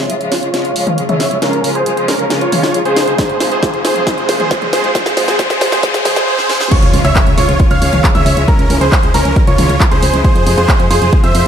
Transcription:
Already playing: riser
0.00 C#5 E5
0.10 C#3 F3 G#3 F4, closed hi-hat
0.21 C#3 F3 G#3 F4, closed hi-hat
0.32 F4 C#5, snare, open hi-hat
0.43 C#3 F3 G#3 F4, closed hi-hat
0.54 C#3 F3 G#3 F4, snare, closed hi-hat
0.65 C#5 F5, closed hi-hat
0.76 C#3 F3 G#3 F4, open hi-hat
0.87 closed hi-hat, mid tom
0.98 C#3 F3 G#3 F4, closed hi-hat
1.09 C#3 F3 G#3 F4 C#5 E5, closed hi-hat, mid tom
1.20 snare, open hi-hat
1.31 C#3 F3 G#3 F4, closed hi-hat
1.42 C#3 F3 G#3 C#4 F4 A#4, snare, closed hi-hat
1.53 closed hi-hat
1.64 C#3 F3 G#3 F4, open hi-hat
1.75 G#4 C5, closed hi-hat
1.86 C#3 F3 G#3 F4, closed hi-hat
1.97 C#3 F3 G#3 F4, closed hi-hat
2.08 C#4 A#4, snare, open hi-hat
2.19 C#3 F3 G#3 F4, closed hi-hat
2.30 C#3 F3 G#3 F4, snare, closed hi-hat
2.41 F4 C#5, closed hi-hat
2.52 C#3 F3 G#3 F4, open hi-hat, mid tom
2.63 snare, closed hi-hat
2.74 C#3 F3 G#3 F4, closed hi-hat
2.85 C#3 F3 G#3 F4 G#4 C5, closed hi-hat
2.96 snare, open hi-hat
3.07 C#3 F3 G#3 F4, closed hi-hat
3.18 C3 F3 G#3 F4 G#4 C5, kick, snare, closed hi-hat
3.29 closed hi-hat
3.40 C3 F3 G#3 F4, snare, open hi-hat
3.51 G#4 C5, closed hi-hat
3.63 C3 F3 G#3 F4, kick, snare, closed hi-hat
3.74 C3 F3 G#3 F4, closed hi-hat
3.85 G#4 C5, snare, open hi-hat
3.96 C3 F3 G#3 F4, closed hi-hat
4.07 C3 F3 G#3 F4 G#4 C5, kick, snare, closed hi-hat
4.18 closed hi-hat
4.29 C3 F3 G#3 F4, snare, open hi-hat
4.40 G#4 C5, closed hi-hat, mid tom
4.51 C3 F3 G#3 F4, kick, snare, closed hi-hat
4.62 C3 F3 G#3 F4, closed hi-hat, mid tom
4.73 G#4 C5, snare, open hi-hat
4.84 C3 F3 G#3 F4, closed hi-hat
4.95 C3 F3 G#3 F4 G#4 C5, kick, snare, closed hi-hat
5.06 snare, closed hi-hat
5.17 C3 F3 G#3 F4, snare, open hi-hat
5.28 G#4 C5, snare, closed hi-hat
5.39 C3 F3 G#3 F4 G#4 C5, kick, snare, closed hi-hat
5.50 C3 F3 G#3 F4, snare, closed hi-hat
5.61 snare, open hi-hat
5.72 C3 F3 G#3 F4 G#4 C5, snare, closed hi-hat
5.83 C3 F3 G#3 F4 G#4 C5, kick, snare, closed hi-hat
5.94 snare, closed hi-hat
6.05 C3 F3 G#3 F4 G#4 C5, snare, open hi-hat, mid tom
6.16 snare, closed hi-hat
6.27 G#4 C5
6.38 snare
6.49 G#4 C5, snare
6.61 snare
6.71 C#3 F3 G#3 F4 C#5 C#6, kick, closed hi-hat, crash, impact
6.83 C#2, closed hi-hat
6.94 C#2 C#3 F3 G#3 F4, open hi-hat
7.05 C#2 C#5 E5 E6, closed hi-hat
7.16 C#3 F3 G#3 F4, kick, clap, closed hi-hat
7.27 C#2 C#3 F3 G#3 F4, closed hi-hat
7.38 C#2 F4 C#5 C#6, open hi-hat
7.49 C#2 C#3 F3 G#3 F4, closed hi-hat
7.60 C#3 F3 G#3 F4, kick, closed hi-hat
7.71 C#2 C#5 F5 F6, closed hi-hat
7.82 C#2 C#3 F3 G#3 F4, open hi-hat
7.93 C#2, closed hi-hat, mid tom
8.04 C#3 F3 G#3 F4, kick, clap, closed hi-hat
8.15 C#2 C#3 F3 G#3 F4 C#5 E5 E6, closed hi-hat, mid tom
8.26 C#2, open hi-hat
8.37 C#2 C#3 F3 G#3 F4, closed hi-hat
8.48 C#3 F3 G#3 C#4 E4 A#4 A#5, kick, closed hi-hat
8.59 C#2, closed hi-hat
8.70 C#2 C#3 F3 G#3 E4, open hi-hat
8.81 C#2 G#4 C5 C6, closed hi-hat
8.92 C#3 F3 G#3 E4, kick, clap, closed hi-hat
9.03 C#2 C#3 F3 G#3 E4, closed hi-hat
9.14 C#2 C#4 A#4 A#5, open hi-hat
9.25 C#2 C#3 F3 G#3 E4, closed hi-hat
9.36 C#3 F3 G#3 E4, kick, closed hi-hat
9.47 C#2 F4 C#5 C#6, closed hi-hat
9.58 C#2 C#3 F3 G#3 E4, open hi-hat, mid tom
9.69 C#2, closed hi-hat
9.80 C#3 F3 G#3 E4, kick, clap, closed hi-hat
9.91 C#2 C#3 F3 G#3 E4 G#4 C5 C6, closed hi-hat
10.02 C#2, open hi-hat
10.13 C#2 C#3 F3 G#3 E4, closed hi-hat
10.24 C3 F3 G#3 F4 G#4 C5 C6, kick, closed hi-hat
10.36 F2, closed hi-hat
10.47 F2 C3 F3 G#3 F4, open hi-hat
10.58 F2 G#4 C5 C6, closed hi-hat
10.69 C3 F3 G#3 F4, kick, clap, closed hi-hat
10.79 F2 C3 F3 G#3 F4, closed hi-hat
10.91 F2 G#4 C5 C6, open hi-hat
11.02 F2 C3 F3 G#3 F4, closed hi-hat
11.13 C3 F3 G#3 F4, kick, closed hi-hat
11.24 F2 C5 E5 E6, closed hi-hat
11.35 F2 C3 F3 G#3 F4, open hi-hat

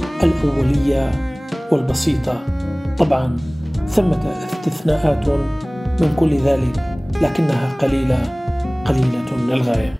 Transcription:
Already playing: D#3 A#3 C4 E4 F4 C5 D#5 A#5
0.01 D#4, finger snap, snare
0.21 D#2, kick, muted conga, high conga
0.37 A1, open hi-hat, high conga, low conga
0.60 C#4, kick, snare, closed hi-hat
0.72 A#1 C#3 G#3 C4 C#4, kick, closed hi-hat, muted conga
0.76 C4 D#4
0.99 muted conga
1.10 kick, closed hi-hat
1.35 closed hi-hat, high conga
1.48 A#3, snare, closed hi-hat
1.52 finger snap
1.73 muted conga
1.88 D#2 C4, closed hi-hat, low conga
2.10 A#2, kick
2.24 C#4, muted fingered electric bass stroke, closed hi-hat, muted conga, high conga
2.47 F2, kick, muted conga
2.60 C#3 G#3 D#4 C5, closed hi-hat
2.85 kick
2.98 C#3 F#3 A#3 D#4, closed hi-hat, muted conga
3.02 D#2, finger snap, snare
3.06 G3
3.25 muted conga, high conga
3.37 open hi-hat, high conga, low conga
3.63 snare
3.73 G#1 C3 F#3 G#3 D#4, kick, closed hi-hat, muted conga
3.78 F#4
4.13 closed hi-hat
4.35 closed hi-hat, high conga
4.49 snare, closed hi-hat, muted conga
4.53 finger snap
4.88 G#1 F4, closed hi-hat, low conga
5.11 G#2, kick
5.24 G#1 D#4, kick, closed hi-hat, muted conga, high conga
5.61 C3 F#3 G#3 F#4, closed hi-hat
5.65 B3
5.85 C2, kick
5.98 C#2 B2 F3 G#3 C#4, closed hi-hat
6.03 finger snap, snare
6.25 muted conga, high conga
6.34 F4, high conga, low conga
6.39 D#4, open hi-hat
6.61 kick, snare
6.73 F#1 A#2 F3 G#3 C4, kick, closed hi-hat, muted conga
6.78 F4
6.99 muted conga
7.10 kick, closed hi-hat
7.15 G#4
7.34 closed hi-hat, high conga
7.49 snare, closed hi-hat
7.53 finger snap
7.73 muted conga
7.88 A#1 C#4, closed hi-hat, low conga
8.11 F#2, kick
8.24 F4, muted fingered electric bass stroke, closed hi-hat, muted conga, high conga
8.48 C#2, kick, muted conga
8.60 A#2 F#3 G#3, closed hi-hat
8.64 C4 F#4
8.85 kick
8.98 closed hi-hat, muted conga
9.02 D#4, finger snap, snare
9.24 muted conga, high conga
9.37 open hi-hat, high conga, low conga
9.63 C#4, snare
9.73 G#1 A#2 F#3 G#3 B3, kick, closed hi-hat, muted conga
9.77 C4
9.83 C4

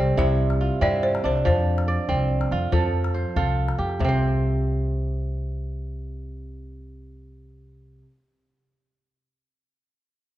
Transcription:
Already playing: C2 C3 G3 C4 A4 C5
0.17 C2 C3 E4 E5, calabash thump
0.50 calabash click
0.61 F4, calabash click
0.81 G2 C4 E4 D5, calabash thump, calabash click
1.03 C5, calabash click
1.15 calabash click
1.24 C2 D4 C5
1.36 calabash click
1.45 F2 F3 C5, calabash thump
1.78 calabash click
1.88 D5
2.09 C2 C4, calabash thump
2.41 calabash click
2.51 F2 F4, calabash click
2.72 F2 F3 A4, calabash thump, calabash click
3.04 calabash click
3.14 C5
3.36 C2 F4 A4, calabash thump
3.68 calabash click
3.78 F2 G4
3.89 calabash click
3.99 C2 C3, calabash thump
4.04 C4
4.08 C5

